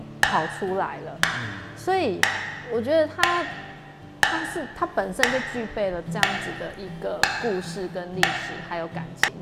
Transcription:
0.23 finger snap loud
1.23 finger snap loud
2.23 finger snap loud
3.23 finger snap loud
4.23 finger snap loud
5.23 finger snap loud
6.23 finger snap loud
7.23 finger snap loud
8.23 finger snap loud
9.23 finger snap loud

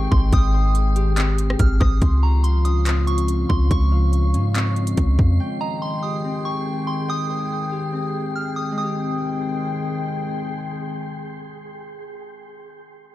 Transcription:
0.00 1.98 D#3 medium
0.00 1.98 G#3 medium
0.00 1.17 C4 medium
0.00 0.95 G4 medium
0.00 1.98 G#4 medium
0.00 0.63 D#5 medium
0.00 0.19 G5 loud
0.00 1.98 G5 loud
0.00 1.98 G5 medium
0.00 1.98 C7 medium
0.11 0.32 G#1 loud
0.11 0.31 C6 medium
0.11 kick loud
0.32 1.55 G#1 loud
0.32 1.88 G5 loud
0.32 1.56 D#6 loud
0.32 kick loud
0.32 closed hi-hat medium
0.54 2.29 C5 medium
0.75 closed hi-hat medium
0.96 3.31 G4 medium
0.96 closed hi-hat medium
1.17 2.29 C4 medium
1.17 clap loud
1.17 closed hi-hat medium
1.38 closed hi-hat medium
1.50 cross-stick loud
1.59 1.80 G#1 loud
1.59 1.80 F6 medium
1.59 kick loud
1.59 closed hi-hat medium
1.80 2.01 G#1 loud
1.80 2.00 D#6 medium
1.80 kick loud
1.80 cross-stick loud
2.02 3.46 C#2 loud
2.02 5.36 C#3 medium
2.02 5.36 F3 medium
2.02 8.74 G#3 medium
2.02 5.36 C#4 medium
2.02 5.36 F4 loud
2.02 5.36 F4 medium
2.02 3.32 C6 loud
2.02 8.74 C7 medium
2.02 kick loud
2.02 closed hi-hat medium
2.23 2.43 A#5 medium
2.23 3.49 C#6 medium
2.44 2.64 C6 medium
2.44 closed hi-hat medium
2.65 4.34 C#4 medium
2.65 3.05 D#6 medium
2.65 closed hi-hat medium
2.86 4.40 C4 medium
2.86 clap loud
2.86 closed hi-hat medium
3.07 3.47 C#6 medium
3.07 closed hi-hat soft
3.18 closed hi-hat medium
3.28 closed hi-hat medium
3.49 3.70 C#2 loud
3.49 3.69 C6 medium
3.49 kick medium
3.71 4.36 C#2 loud
3.71 4.97 C#6 loud
3.71 5.36 C#6 loud
3.71 kick loud
3.71 closed hi-hat medium
3.92 5.58 F5 medium
4.13 closed hi-hat medium
4.34 4.94 G#2 medium
4.34 6.30 C#4 medium
4.34 closed hi-hat medium
4.55 6.24 C4 medium
4.55 clap loud
4.55 closed hi-hat medium
4.76 closed hi-hat soft
4.87 closed hi-hat medium
4.97 5.18 C#2 loud
4.97 kick loud
4.97 closed hi-hat medium
5.19 5.39 F2 loud
5.19 kick medium
5.39 8.74 D#3 medium
5.39 8.74 G#4 medium
5.39 8.74 G5 loud
5.39 8.74 G5 medium
5.39 6.95 G5 loud
5.60 7.39 D#5 medium
5.60 5.81 A#5 medium
5.82 6.02 C6 medium
6.03 7.71 G4 medium
6.03 6.43 D#6 medium
6.24 7.93 C4 medium
6.45 6.85 C#6 medium
6.87 7.07 C6 medium
7.08 8.64 G5 loud
7.08 8.32 D#6 loud
7.30 9.28 C5 medium
7.72 8.83 G4 medium
7.93 8.77 C4 medium
8.36 8.56 F6 medium
8.56 8.76 D#6 medium
8.72 12.50 G#3 medium
8.78 12.56 D#3 medium
8.78 12.56 G#3 medium
8.78 12.56 C4 medium
8.78 12.57 G#4 medium
8.78 12.56 G5 loud
8.78 12.56 G5 medium
8.78 12.56 C6 medium
8.78 10.00 D#6 medium
8.84 12.62 G4 medium

